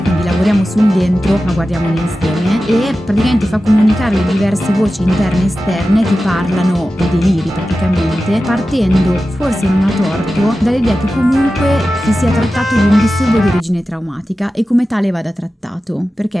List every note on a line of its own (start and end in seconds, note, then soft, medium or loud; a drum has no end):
0.05 0.16 F1 medium
0.05 0.25 D#3 medium
0.05 0.21 F3 medium
0.05 0.21 C4 medium
0.05 0.21 D#4 medium
0.05 0.21 A4 medium
0.05 kick medium
0.05 closed hi-hat medium
0.05 shekere medium
0.18 kick medium
0.27 0.38 D#2 medium
0.27 0.49 F3 medium
0.27 0.45 F3 medium
0.27 0.49 G3 medium
0.27 0.49 C4 medium
0.27 0.45 C4 medium
0.27 0.45 D#4 medium
0.27 0.49 F4 medium
0.27 0.49 A4 medium
0.27 0.45 A4 medium
0.27 snare medium
0.27 closed hi-hat soft
0.27 high conga medium
0.27 shekere medium
0.42 snare medium
0.42 closed hi-hat medium
0.42 shekere soft
0.51 0.71 A1 medium
0.51 0.73 D#3 medium
0.51 closed hi-hat medium
0.51 shekere medium
0.65 0.78 G3 medium
0.65 0.78 C4 medium
0.65 0.78 F4 medium
0.65 0.78 A4 medium
0.77 0.93 F3 medium
0.77 0.93 C4 medium
0.77 0.93 A4 medium
0.77 muted clean electric guitar stroke medium
0.77 closed hi-hat soft
0.77 high conga medium
0.77 low conga medium
0.77 shekere soft
0.89 1.02 G3 medium
0.89 1.02 C4 medium
0.89 1.02 F4 medium
0.89 1.02 A4 medium
0.89 closed hi-hat soft
0.89 high conga medium
1.00 kick medium
1.00 closed hi-hat medium
1.00 low conga medium
1.00 shekere medium
1.13 1.79 C2 medium
1.13 1.65 G3 medium
1.13 1.65 C4 medium
1.13 1.65 F4 medium
1.13 1.66 A4 medium
1.13 shekere medium
1.24 1.44 D3 medium
1.24 1.40 F3 medium
1.24 1.41 C4 medium
1.24 1.41 D#4 medium
1.24 1.41 A4 medium
1.24 kick medium
1.24 snare medium
1.24 closed hi-hat soft
1.24 high conga medium
1.24 shekere medium
1.36 closed hi-hat soft
1.36 shekere soft
1.48 1.68 D#3 medium
1.48 closed hi-hat medium
1.48 high conga medium
1.48 shekere medium
1.73 1.88 F3 medium
1.73 1.89 C4 medium
1.73 1.89 D#4 medium
1.73 1.89 A4 medium
1.73 closed hi-hat soft
1.73 low conga medium
1.73 shekere soft
1.85 1.94 G3 medium
1.85 high conga medium
1.85 shekere medium
1.97 2.16 G1 loud
1.97 2.17 F3 medium
1.97 2.12 F3 medium
1.97 2.12 A#3 medium
1.97 2.13 D4 medium
1.97 2.13 A4 medium
1.97 kick medium
1.97 closed hi-hat medium
1.97 shekere medium
2.10 kick medium
2.21 2.40 G2 medium
2.21 2.36 F3 medium
2.21 2.41 G3 medium
2.21 2.35 G3 medium
2.21 2.36 A#3 medium
2.21 2.35 C4 medium
2.21 2.36 D4 medium
2.21 2.35 F4 medium
2.21 2.35 A4 medium
2.21 2.37 A4 medium
2.21 kick medium
2.21 snare medium
2.21 closed hi-hat medium
2.21 high conga medium
2.21 shekere medium
2.33 snare medium
2.33 closed hi-hat soft
2.33 shekere soft
2.45 2.64 A#1 medium
2.45 2.65 F3 medium
2.45 2.60 F3 medium
2.45 2.59 G3 medium
2.45 2.60 A#3 medium
2.45 2.59 C4 medium
2.45 2.60 D4 medium
2.45 2.59 F4 medium
2.45 2.59 A4 medium
2.45 2.61 A4 medium
2.45 snare soft
2.45 closed hi-hat medium
2.45 high conga medium
2.45 shekere medium
2.60 snare medium
2.60 high conga medium
2.69 2.88 D3 medium
2.69 2.84 F3 medium
2.69 2.83 G3 medium
2.69 2.85 A#3 medium
2.69 2.83 C4 medium
2.69 2.85 D4 medium
2.69 2.83 F4 medium
2.69 2.83 G4 medium
2.69 2.85 A4 medium
2.69 snare soft
2.69 open hi-hat medium
2.69 high conga medium
2.69 low conga medium
2.69 shekere soft
2.83 snare soft
2.83 closed hi-hat medium
2.83 high conga medium
2.93 3.45 G3 medium
2.93 3.46 C4 medium
2.93 3.46 F4 medium
2.93 3.46 A4 medium
2.93 muted fingered electric bass stroke soft
2.93 kick medium
2.93 closed hi-hat medium
2.93 shekere medium
3.07 3.15 G1 medium
3.07 shekere medium
3.18 3.46 D2 medium
3.18 3.37 D#3 medium
3.18 3.32 F3 medium
3.18 3.32 A#3 medium
3.18 3.33 D4 medium
3.18 3.33 A4 medium
3.18 kick medium
3.18 snare medium
3.18 closed hi-hat soft
3.18 high conga medium
3.18 shekere medium
3.32 shekere soft
3.42 3.61 F3 medium
3.42 kick medium
3.42 closed hi-hat medium
3.42 high conga medium
3.42 shekere medium
3.54 3.63 G2 medium
3.63 3.74 G1 medium
3.63 3.80 F3 medium
3.63 3.80 A#3 medium
3.63 3.80 D4 medium
3.63 3.81 A4 medium
3.63 closed hi-hat soft
3.63 shekere soft
3.68 low conga medium
3.79 3.87 G3 medium
3.79 shekere medium
3.89 3.99 F1 medium
3.89 4.08 D#3 medium
3.89 4.04 F3 medium
3.89 4.04 C4 medium
3.89 4.04 D#4 medium
3.89 4.04 A4 medium
3.89 kick medium
3.89 closed hi-hat medium
3.89 shekere medium
4.02 kick medium
4.02 snare soft
4.12 4.23 D#2 medium
4.12 4.32 F3 medium
4.12 4.28 F3 medium
4.12 4.32 G3 medium
4.12 4.32 C4 medium
4.12 4.28 C4 medium
4.12 4.29 D#4 medium
4.12 4.33 F4 medium
4.12 4.33 A4 medium
4.12 4.29 A4 medium
4.12 snare medium
4.12 closed hi-hat soft
4.12 high conga medium
4.12 shekere medium
4.27 snare medium
4.27 closed hi-hat soft
4.36 4.55 A1 medium
4.36 4.56 D#3 medium
4.36 closed hi-hat medium
4.36 high conga medium
4.40 shekere medium
4.50 4.62 G3 medium
4.50 4.62 C4 medium
4.50 4.62 F4 medium
4.50 4.62 A4 medium
4.50 high conga medium
4.60 4.80 C3 medium
4.60 4.76 F3 medium
4.60 4.76 C4 medium
4.60 4.76 D#4 medium
4.60 4.77 A4 medium
4.60 closed hi-hat soft
4.60 high conga medium
4.60 low conga medium
4.60 shekere soft
4.74 4.86 G3 medium
4.74 4.86 C4 medium
4.74 4.86 F4 medium
4.74 4.86 A4 medium
4.74 closed hi-hat soft
4.74 high conga medium
4.85 kick medium
4.85 closed hi-hat medium
4.85 low conga medium
4.85 shekere medium
4.98 5.64 C2 medium
4.98 5.50 G3 medium
4.98 5.50 C4 medium
4.98 5.50 F4 medium
4.98 5.50 A4 medium
4.98 shekere medium
5.08 5.28 D3 medium
5.08 5.21 F3 medium
5.08 5.22 C4 medium
5.08 5.22 D#4 medium
5.08 5.21 A4 medium
5.08 kick medium
5.08 snare medium
5.08 closed hi-hat soft
5.08 high conga medium
5.08 shekere medium
5.22 5.36 C4 soft
5.22 5.36 D#4 soft
5.22 5.35 A4 medium
5.22 closed hi-hat soft
5.22 shekere soft
5.32 5.51 D#3 medium
5.32 snare soft
5.32 closed hi-hat medium
5.32 high conga medium
5.36 shekere medium
5.56 5.71 F3 medium
5.56 5.71 C4 medium
5.56 5.72 D#4 medium
5.56 5.72 A4 medium
5.56 closed hi-hat soft
5.56 low conga medium
5.56 shekere soft
5.69 5.78 G3 medium
5.69 high conga medium
5.69 shekere medium
5.79 5.99 G1 medium
5.79 5.99 F3 medium
5.79 5.96 F3 medium
5.79 5.96 A#3 medium
5.79 5.96 D4 medium
5.79 5.96 A4 medium
5.79 kick medium
5.79 closed hi-hat medium
5.79 shekere medium
5.93 kick medium
6.03 6.23 G2 medium
6.03 6.20 F3 medium
6.03 6.23 G3 medium
6.03 6.17 G3 medium
6.03 6.20 A#3 medium
6.03 6.18 C4 medium
6.03 6.20 D4 medium
6.03 6.18 F4 medium
6.03 6.18 A4 medium
6.03 6.20 A4 medium
6.03 snare medium
6.03 closed hi-hat soft
6.03 high conga medium
6.03 shekere medium
6.16 snare medium
6.16 closed hi-hat medium
6.27 6.47 A#1 medium
6.27 6.43 F3 medium
6.27 6.41 G3 medium
6.27 6.43 A#3 medium
6.27 6.41 C4 medium
6.27 6.44 D4 medium
6.27 6.41 F4 medium
6.27 6.42 A4 medium
6.27 6.44 A4 medium
6.27 closed hi-hat medium
6.27 high conga medium
6.27 shekere medium
6.41 high conga medium
6.49 6.70 D3 medium
6.49 6.67 F3 medium
6.49 6.65 G3 medium
6.49 6.68 A#3 medium
6.49 6.66 C4 medium
6.49 6.65 F4 medium
6.49 6.66 A4 medium
6.49 closed hi-hat soft
6.49 high conga medium
6.49 low conga medium
6.49 shekere soft
6.54 6.68 D4 medium
6.54 6.68 A4 medium
6.64 closed hi-hat soft
6.64 high conga medium
6.74 7.28 G3 medium
6.74 7.28 C4 medium
6.74 7.28 F4 medium
6.74 7.28 A4 medium
6.74 muted fingered electric bass stroke soft
6.74 kick medium
6.74 closed hi-hat medium
6.74 shekere medium
6.87 6.97 G1 medium
6.87 shekere medium
6.99 7.29 D2 medium
6.99 7.19 D#3 medium
6.99 7.15 F3 medium
6.99 7.15 A#3 medium
6.99 7.16 D4 medium
6.99 7.16 A4 medium
6.99 7.22 F5 medium
6.99 kick medium
6.99 snare medium
6.99 closed hi-hat soft
6.99 high conga medium
6.99 shekere medium
7.14 shekere soft
7.22 7.42 F3 medium
7.22 7.69 G5 medium
7.22 closed hi-hat medium
7.22 high conga medium
7.22 shekere medium
7.35 7.45 G2 medium
7.35 snare soft
7.47 7.57 G1 medium
7.47 7.63 F3 medium
7.47 7.64 A#3 medium
7.47 7.64 D4 medium
7.47 7.64 A4 medium
7.47 closed hi-hat soft
7.47 low conga medium
7.47 shekere soft
7.59 7.69 G3 medium
7.59 shekere medium
7.70 7.81 F1 medium
7.70 7.90 D#3 medium
7.70 7.87 C4 medium
7.70 7.88 D#4 medium
7.70 7.88 A4 medium
7.70 muted clean electric guitar stroke medium
7.70 kick medium
7.70 closed hi-hat medium
7.70 shekere medium
7.84 kick medium
7.93 8.05 D#2 medium
7.93 8.14 F3 medium
7.93 8.11 F3 medium
7.93 8.16 G3 medium
7.93 8.16 C4 medium
7.93 8.11 C4 medium
7.93 8.12 D#4 medium
7.93 8.16 F4 medium
7.93 8.16 A4 medium
7.93 8.12 A4 medium
7.93 snare medium
7.93 closed hi-hat soft
7.93 high conga medium
7.93 shekere medium
8.08 snare medium
8.08 closed hi-hat soft
8.08 shekere soft
8.18 8.38 A1 medium
8.18 8.39 D#3 medium
8.18 8.35 F3 medium
8.18 8.35 C4 medium
8.18 8.36 D#4 medium
8.18 8.36 A4 medium
8.18 closed hi-hat medium
8.18 shekere medium
8.33 8.45 G3 medium
8.33 8.45 C4 medium
8.33 8.46 F4 medium
8.33 8.46 A4 medium
8.33 high conga medium
8.41 8.62 C3 medium
8.41 8.59 F3 medium
8.41 8.60 C4 medium
8.41 8.60 D#4 medium
8.41 8.60 A4 medium
8.41 closed hi-hat soft
8.41 high conga medium
8.41 low conga medium
8.41 shekere soft
8.56 8.69 G3 medium
8.56 8.70 C4 medium
8.56 8.70 F4 medium
8.56 8.70 A4 medium
8.56 closed hi-hat soft
8.56 high conga medium
8.68 kick medium
8.68 closed hi-hat medium
8.68 low conga medium
8.68 shekere medium
8.80 9.47 C2 medium
8.80 9.33 G3 medium
8.80 9.33 C4 medium
8.80 9.33 F4 medium
8.80 9.33 A4 medium
8.80 shekere medium
8.91 9.11 D3 medium
8.91 9.05 F3 medium
8.91 9.05 C4 medium
8.91 9.04 D#4 medium
8.91 9.04 A4 medium
8.91 kick medium
8.91 snare medium
8.91 closed hi-hat soft
8.91 high conga medium
8.91 shekere medium
9.05 9.20 C4 soft
9.05 9.19 D#4 soft
9.05 9.19 A4 medium
9.05 closed hi-hat soft
9.05 shekere soft
9.16 9.35 D#3 medium
9.16 closed hi-hat medium
9.16 high conga medium
9.16 shekere medium
9.40 9.55 F3 medium
9.40 9.56 C4 medium
9.40 9.56 D#4 medium
9.40 9.56 A4 medium
9.40 closed hi-hat soft
9.40 low conga medium
9.40 shekere soft
9.53 9.62 G3 medium
9.53 high conga medium
9.53 shekere medium
9.63 9.84 G1 medium
9.63 9.83 F3 medium
9.63 9.79 F3 medium
9.63 9.80 A#3 medium
9.63 9.80 D4 medium
9.63 9.80 A4 medium
9.63 kick medium
9.63 closed hi-hat medium
9.63 shekere medium
9.77 kick medium
9.77 snare soft
9.88 10.07 G2 medium
9.88 10.04 F3 medium
9.88 10.07 G3 medium
9.88 10.02 G3 medium
9.88 10.04 A#3 medium
9.88 10.02 C4 medium
9.88 10.04 D4 medium
9.88 10.02 F4 medium
9.88 10.02 A4 medium
9.88 10.04 A4 medium
9.88 kick medium
9.88 snare medium
9.88 closed hi-hat soft
9.88 high conga medium
9.88 shekere medium
10.01 snare medium
10.01 closed hi-hat soft
10.01 shekere soft
10.11 10.32 A#1 medium
10.11 10.32 F3 medium
10.11 10.27 F3 medium
10.11 10.25 G3 medium
10.11 10.28 A#3 medium
10.11 10.26 C4 medium
10.11 10.28 D4 medium
10.11 10.26 F4 medium
10.11 10.26 A4 medium
10.11 10.28 A4 medium
10.11 closed hi-hat medium
10.11 high conga medium
10.11 shekere medium
10.26 snare medium
10.26 high conga medium
10.36 10.55 D3 medium
10.36 10.52 F3 medium
10.36 10.50 G3 medium
10.36 10.52 A#3 medium
10.36 10.50 C4 medium
10.36 10.52 D4 medium
10.36 10.51 F4 medium
10.36 10.51 A4 medium
10.36 10.52 A4 medium
10.36 open hi-hat medium
10.36 high conga medium
10.36 low conga medium
10.36 shekere soft
10.50 snare soft
10.50 closed hi-hat medium
10.50 high conga medium
10.60 11.13 G3 medium
10.60 11.13 C4 medium
10.60 11.14 F4 medium
10.60 11.14 A4 medium
10.60 muted fingered electric bass stroke soft
10.60 kick medium
10.60 closed hi-hat medium
10.60 shekere medium
10.71 10.81 G1 medium
10.71 shekere medium
10.84 11.14 D2 medium
10.84 11.03 D#3 medium
10.84 10.97 F3 medium
10.84 10.98 A#3 medium
10.84 10.97 D4 medium
10.84 10.98 A4 medium
10.84 kick medium
10.84 snare medium
10.84 closed hi-hat soft
10.84 high conga medium
10.84 shekere medium
10.98 11.12 A#3 soft
10.98 11.12 D4 soft
10.98 shekere soft
11.08 11.27 F3 medium
11.08 11.31 F3 medium
11.08 11.32 F4 medium
11.08 11.53 D5 medium
11.08 kick medium
11.08 closed hi-hat medium
11.08 high conga medium
11.08 shekere medium
11.20 11.29 G2 medium
11.32 11.43 G1 medium
11.32 11.48 F3 medium
11.32 11.61 G3 medium
11.32 11.48 A#3 medium
11.32 11.48 D4 medium
11.32 11.60 G4 medium
11.32 11.48 A4 medium
11.32 closed hi-hat medium
11.32 low conga medium
11.32 shekere soft
11.45 11.54 G3 medium
11.45 shekere medium
11.55 11.75 F1 loud
11.55 11.75 D#3 loud
11.55 11.72 F3 medium
11.55 11.72 C4 medium
11.55 11.72 D#4 medium
11.55 11.81 A4 medium
11.55 11.72 A4 medium
11.55 kick loud
11.55 closed hi-hat medium
11.55 high conga soft
11.55 low conga medium
11.55 shekere medium
11.60 11.80 A3 medium
11.68 high conga medium
11.68 shekere soft
11.80 11.90 F1 medium
11.80 11.99 F3 medium
11.80 11.96 F3 medium
11.80 12.25 A3 medium
11.80 11.96 C4 medium
11.80 11.96 D#4 medium
11.80 11.96 A4 medium
11.80 12.26 A4 loud
11.80 snare soft
11.80 closed hi-hat medium
11.80 high conga loud
11.80 shekere medium
11.93 snare soft
11.93 shekere soft
12.03 12.33 F1 medium
12.03 12.23 D#3 medium
12.03 12.20 F3 medium
12.03 12.20 C4 medium
12.03 12.20 D#4 medium
12.03 12.20 A4 medium
12.03 closed hi-hat medium
12.03 high conga soft
12.03 shekere medium
12.16 high conga medium
12.16 shekere soft
12.27 12.47 C3 medium
12.27 12.43 F3 medium
12.27 12.40 A#3 medium
12.27 12.43 C4 medium
12.27 12.43 D#4 medium
12.27 12.44 A4 medium
12.27 12.41 A#4 medium
12.27 kick medium
12.27 closed hi-hat medium
12.27 high conga medium
12.27 low conga medium
12.27 shekere medium
12.40 12.68 A1 medium
12.40 snare medium
12.40 high conga soft
12.40 low conga medium
12.51 12.87 C4 medium
12.51 12.87 C5 loud
12.51 closed hi-hat medium
12.51 shekere medium
12.65 closed hi-hat soft
12.65 shekere soft
12.76 12.86 F1 medium
12.76 12.95 D3 medium
12.76 12.91 F3 medium
12.76 12.91 C4 medium
12.76 12.91 D#4 medium
12.76 12.92 A4 medium
12.76 kick medium
12.76 snare medium
12.76 closed hi-hat soft
12.76 high conga loud
12.76 shekere medium
12.89 13.43 A3 medium
12.89 13.40 A4 loud
12.89 snare medium
12.89 closed hi-hat soft
12.89 shekere soft
12.99 13.19 F1 loud
12.99 13.19 D#3 medium
12.99 kick medium
12.99 closed hi-hat medium
12.99 shekere medium
13.13 closed hi-hat soft
13.24 13.39 F3 medium
13.24 13.39 C4 medium
13.24 13.40 D#4 medium
13.24 13.40 A4 medium
13.24 snare soft
13.24 closed hi-hat soft
13.24 high conga medium
13.24 shekere medium
13.35 13.46 A1 medium
13.35 13.45 G3 medium
13.35 13.53 G4 medium
13.35 kick medium
13.35 shekere soft
13.42 13.53 G3 medium
13.48 13.60 G1 loud
13.48 13.60 F3 medium
13.48 13.60 A#3 medium
13.48 13.60 D4 medium
13.48 13.60 F4 medium
13.48 13.60 A4 medium
13.48 kick loud
13.48 closed hi-hat medium
13.48 high conga soft
13.48 low conga medium
13.48 shekere medium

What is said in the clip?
quindi lavoriamo sul dentro ma guardiamole insieme e praticamente fa comunicare le diverse voci interne e esterne che parlano dei deliri praticamente partendo, forse non a torto, dall'idea che comunque si sia trattato di un disturbo di origine traumatica e come tale vada trattato, perché